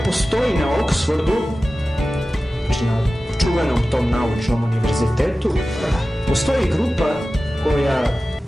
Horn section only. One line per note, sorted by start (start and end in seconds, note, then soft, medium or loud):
0.19 1.25 A2 medium
0.19 1.25 C#3 medium
0.19 1.25 E3 medium
0.19 1.25 C#4 medium
1.63 2.68 A2 medium
1.63 2.68 D3 medium
1.63 2.68 F#3 medium
1.63 2.68 D4 medium
3.05 4.11 C#3 medium
3.05 4.11 E3 medium
3.05 4.11 A3 medium
3.05 4.11 E4 medium
4.49 5.54 F#3 medium
4.49 5.54 A3 medium
4.49 5.54 D4 medium
4.49 5.54 F#4 medium
5.92 6.97 E3 medium
5.92 6.97 A3 medium
5.92 6.97 C#4 medium
5.92 6.97 A4 medium
7.36 8.39 F#3 medium
7.36 8.39 A3 medium
7.36 8.39 D4 medium
7.36 8.39 A4 medium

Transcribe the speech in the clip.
postoji na Oxfordu znači na čuvenom tom naučnom univerzitetu postoji grupa koja